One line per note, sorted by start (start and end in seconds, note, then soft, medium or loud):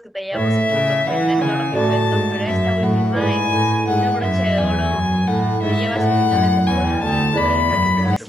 0.32 1.70 A3 soft
0.32 1.71 E4 soft
0.32 1.72 C#5 soft
0.36 0.69 A2 medium
0.36 0.68 A2 soft
0.36 1.08 E5 medium
0.72 1.06 C#3 medium
0.72 1.03 C#3 medium
1.07 1.43 E3 medium
1.07 1.38 E3 medium
1.07 1.43 F#5 medium
1.41 1.73 C#3 medium
1.41 1.76 C#3 medium
1.41 1.76 G#5 medium
1.72 3.11 A3 soft
1.72 3.12 F#4 soft
1.72 3.12 D5 medium
1.76 2.13 A2 medium
1.76 2.08 A2 medium
1.76 2.46 A5 medium
2.11 2.48 G#2 medium
2.11 2.44 G#2 medium
2.47 2.81 F#2 medium
2.47 2.79 F#2 medium
2.47 2.85 E5 medium
2.82 3.16 A2 medium
2.82 3.14 A2 medium
2.82 3.17 F#5 medium
3.13 3.51 G#2 medium
3.13 5.92 B3 soft
3.13 5.92 E4 soft
3.13 5.93 D5 soft
3.17 3.49 G#2 soft
3.17 3.86 G#5 medium
3.52 3.86 A2 medium
3.52 3.84 A2 medium
3.87 4.21 G#2 medium
3.87 4.19 G#2 medium
3.87 4.22 F#5 medium
4.22 4.59 F#2 medium
4.22 4.55 F#2 medium
4.22 4.60 E5 medium
4.58 4.94 E2 medium
4.58 4.89 E2 medium
4.58 5.29 G#5 medium
4.92 5.26 F#2 medium
4.92 5.24 F#2 medium
5.27 5.61 A2 medium
5.27 5.59 A2 medium
5.27 5.62 F#5 medium
5.62 5.97 G#2 medium
5.62 5.94 G#2 medium
5.62 5.97 E5 medium
5.93 7.31 A3 soft
5.93 7.32 E4 soft
5.93 7.32 C#5 soft
5.97 6.32 A2 medium
5.97 6.29 A2 medium
5.97 6.69 F#5 loud
6.32 6.66 F#2 medium
6.32 6.64 F#2 medium
6.67 7.01 E2 medium
6.67 6.99 E2 medium
6.67 7.02 G#5 medium
7.02 7.36 D2 medium
7.02 7.34 D2 medium
7.02 7.39 A5 medium
7.33 7.73 E2 medium
7.33 7.69 G#3 soft
7.33 8.16 E4 medium
7.33 8.16 D5 medium
7.37 7.68 E2 medium
7.37 8.07 B5 medium
7.71 8.08 F#2 medium
7.71 8.03 F#2 medium
8.07 8.16 G#2 medium
8.07 8.16 F#5 medium